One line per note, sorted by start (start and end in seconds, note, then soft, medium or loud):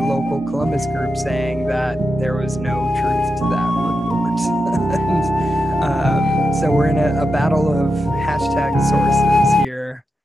0.00 0.64 A#1 medium
0.00 0.64 A#2 soft
0.00 0.26 C#4 soft
0.00 0.27 D#4 soft
0.00 0.26 D#5 soft
0.00 0.36 G5 medium
0.26 0.57 C#4 soft
0.26 0.58 D#4 soft
0.26 0.58 D#5 soft
0.60 0.94 C1 soft
0.60 0.94 C2 medium
0.60 1.31 F5 medium
0.96 1.27 C4 soft
0.96 1.27 G#4 soft
0.96 1.27 D#5 soft
1.29 1.64 C1 medium
1.29 1.64 C2 soft
1.29 2.33 D#5 medium
1.64 1.96 C4 soft
1.64 1.96 G#4 soft
1.64 1.96 D#5 soft
1.99 2.32 C1 medium
1.99 2.32 C2 medium
2.32 2.63 C4 soft
2.32 2.63 G#4 soft
2.32 2.64 D#5 soft
2.67 3.03 C1 medium
2.67 3.02 C2 soft
2.67 3.37 G#5 medium
3.04 3.38 C4 soft
3.04 3.38 G#4 medium
3.04 3.38 D#5 medium
3.41 3.76 A#1 medium
3.41 3.75 A#2 medium
3.41 4.12 C#6 loud
3.76 4.07 C#4 soft
3.76 4.07 F4 soft
3.76 4.08 F5 soft
4.11 4.43 A#1 medium
4.11 4.43 A#2 medium
4.11 4.78 A#5 medium
4.44 4.74 C#4 soft
4.44 4.73 F4 soft
4.44 4.74 F5 medium
4.76 5.08 C1 medium
4.76 5.08 C2 medium
4.76 6.02 A5 loud
5.08 5.37 D#4 medium
5.08 5.38 F4 soft
5.08 5.38 F5 medium
5.39 5.71 C1 medium
5.39 5.71 C2 medium
5.72 6.01 D#4 medium
5.72 6.02 F4 soft
5.72 6.02 F5 medium
6.03 6.36 C#1 medium
6.03 6.36 C#2 medium
6.03 6.71 G5 loud
6.37 6.68 C#4 soft
6.37 6.68 A#4 medium
6.37 6.68 F5 medium
6.70 7.03 C#1 medium
6.70 7.04 C#2 medium
6.70 7.72 F5 medium
7.04 7.35 C#4 medium
7.04 7.35 A#4 medium
7.04 7.35 F5 medium
7.38 7.71 C#1 medium
7.38 7.71 C#2 medium
7.73 8.04 C#4 medium
7.73 8.04 A#4 medium
7.73 8.04 F5 medium
8.06 8.40 C#1 medium
8.06 8.40 C#2 medium
8.06 8.75 A#5 loud
8.41 8.71 C#4 medium
8.41 8.71 A#4 medium
8.41 8.72 F5 medium
8.73 9.07 C#1 medium
8.73 9.07 C#2 medium
8.73 9.65 G#5 loud
9.08 9.38 C#4 medium
9.08 9.38 G#4 medium
9.08 9.38 F5 medium
9.42 9.65 C#1 medium
9.42 9.65 C#2 medium